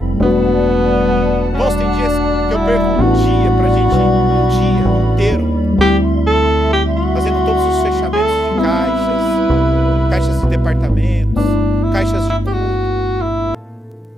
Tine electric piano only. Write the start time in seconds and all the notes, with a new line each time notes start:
Already playing: G3 C4 E4 B4
0.14 G3 A3
0.21 D4 F#4
2.93 G3 B3
3.00 D4 E4
5.73 G3 A3
5.80 C4 E4
8.51 G3 B3
8.59 C4 E4
11.30 A3 B3
11.37 D4 D#4
11.47 E4